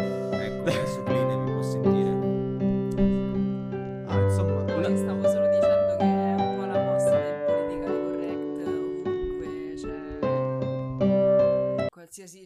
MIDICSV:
0, 0, Header, 1, 2, 480
1, 0, Start_track
1, 0, Tempo, 758534
1, 687, Time_signature, 4, 2, 24, 8
1, 5477, Tempo, 778210
1, 7471, End_track
2, 0, Start_track
2, 0, Title_t, "Nylon-string guitar"
2, 0, Program_c, 0, 24
2, 0, Note_on_c, 0, 48, 72
2, 0, Note_on_c, 0, 55, 66
2, 0, Note_on_c, 0, 64, 40
2, 0, Note_on_c, 0, 71, 88
2, 0, Note_on_c, 0, 76, 104
2, 198, Note_off_c, 0, 76, 0
2, 205, Note_off_c, 0, 71, 0
2, 206, Note_on_c, 0, 76, 103
2, 445, Note_off_c, 0, 76, 0
2, 447, Note_on_c, 0, 72, 86
2, 651, Note_off_c, 0, 48, 0
2, 654, Note_off_c, 0, 64, 0
2, 673, Note_on_c, 0, 48, 79
2, 688, Note_off_c, 0, 72, 0
2, 696, Note_on_c, 0, 72, 85
2, 931, Note_on_c, 0, 69, 82
2, 1160, Note_off_c, 0, 55, 0
2, 1163, Note_on_c, 0, 55, 56
2, 1173, Note_off_c, 0, 72, 0
2, 1176, Note_on_c, 0, 67, 73
2, 1402, Note_off_c, 0, 55, 0
2, 1405, Note_on_c, 0, 55, 46
2, 1641, Note_off_c, 0, 55, 0
2, 1643, Note_on_c, 0, 55, 49
2, 1652, Note_off_c, 0, 69, 0
2, 1875, Note_off_c, 0, 55, 0
2, 1882, Note_on_c, 0, 55, 71
2, 2109, Note_off_c, 0, 55, 0
2, 2116, Note_on_c, 0, 55, 45
2, 2346, Note_off_c, 0, 67, 0
2, 2354, Note_on_c, 0, 67, 48
2, 2572, Note_off_c, 0, 67, 0
2, 2573, Note_off_c, 0, 48, 0
2, 2589, Note_on_c, 0, 43, 79
2, 2607, Note_on_c, 0, 71, 88
2, 2837, Note_on_c, 0, 69, 44
2, 2960, Note_off_c, 0, 71, 0
2, 2963, Note_on_c, 0, 72, 94
2, 3072, Note_off_c, 0, 55, 0
2, 3080, Note_on_c, 0, 55, 57
2, 3314, Note_off_c, 0, 72, 0
2, 3316, Note_on_c, 0, 74, 97
2, 3560, Note_on_c, 0, 76, 98
2, 3794, Note_off_c, 0, 55, 0
2, 3795, Note_off_c, 0, 76, 0
2, 3797, Note_on_c, 0, 79, 110
2, 3801, Note_on_c, 0, 55, 64
2, 4031, Note_off_c, 0, 79, 0
2, 4033, Note_off_c, 0, 43, 0
2, 4039, Note_off_c, 0, 74, 0
2, 4039, Note_on_c, 0, 79, 104
2, 4040, Note_on_c, 0, 47, 60
2, 4268, Note_on_c, 0, 74, 90
2, 4269, Note_off_c, 0, 47, 0
2, 4272, Note_on_c, 0, 48, 57
2, 4469, Note_off_c, 0, 74, 0
2, 4472, Note_on_c, 0, 72, 71
2, 4487, Note_off_c, 0, 69, 0
2, 4501, Note_off_c, 0, 72, 0
2, 4503, Note_on_c, 0, 74, 94
2, 4516, Note_off_c, 0, 48, 0
2, 4517, Note_on_c, 0, 50, 79
2, 4519, Note_off_c, 0, 79, 0
2, 4520, Note_off_c, 0, 55, 0
2, 4733, Note_off_c, 0, 74, 0
2, 4735, Note_on_c, 0, 71, 72
2, 4978, Note_on_c, 0, 69, 66
2, 4987, Note_on_c, 0, 66, 53
2, 5231, Note_off_c, 0, 66, 0
2, 5243, Note_on_c, 0, 66, 40
2, 5467, Note_off_c, 0, 71, 0
2, 5472, Note_off_c, 0, 66, 0
2, 5480, Note_on_c, 0, 66, 44
2, 5716, Note_off_c, 0, 66, 0
2, 5723, Note_on_c, 0, 66, 69
2, 5962, Note_off_c, 0, 66, 0
2, 5969, Note_on_c, 0, 66, 42
2, 6193, Note_off_c, 0, 69, 0
2, 6205, Note_on_c, 0, 69, 41
2, 6417, Note_off_c, 0, 69, 0
2, 6420, Note_off_c, 0, 66, 0
2, 6443, Note_off_c, 0, 50, 0
2, 6445, Note_on_c, 0, 72, 80
2, 6454, Note_on_c, 0, 48, 72
2, 6680, Note_off_c, 0, 72, 0
2, 6688, Note_on_c, 0, 72, 74
2, 6925, Note_off_c, 0, 72, 0
2, 6927, Note_on_c, 0, 74, 86
2, 6932, Note_on_c, 0, 55, 61
2, 7162, Note_off_c, 0, 74, 0
2, 7165, Note_on_c, 0, 72, 88
2, 7401, Note_off_c, 0, 72, 0
2, 7406, Note_on_c, 0, 76, 102
2, 7471, Note_off_c, 0, 48, 0
2, 7471, Note_off_c, 0, 55, 0
2, 7471, Note_off_c, 0, 76, 0
2, 7471, End_track
0, 0, End_of_file